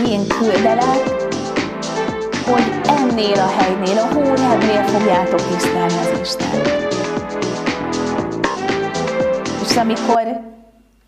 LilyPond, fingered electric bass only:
\new Staff \with { instrumentName = "Fingered electric bass" } { \clef bass \time 4/4 \key a \minor \tempo 4 = 118 a,,8 c,16 g,,16 a,,16 r16 e,16 r8. e,,16 r16 a,,16 r8. | r8 g,,16 f,,16 g,,16 r16 d,16 r8. d,16 r4 r16 | f,,8 a,,16 c,16 f,,16 r16 c,16 r8. c,16 r16 f,,16 r8. | r8 e,,16 d,16 e,,16 r16 b,,16 r8. b,,16 r8 e,,8. |
a,,8 c,16 g,,16 a,,16 r16 e,16 r8. e,,16 r16 a,,16 r8. | }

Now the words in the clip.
én küldelek, hogy ennél a helynél, a Hórhebnél fogjátok tisztelni az Istent. És amikor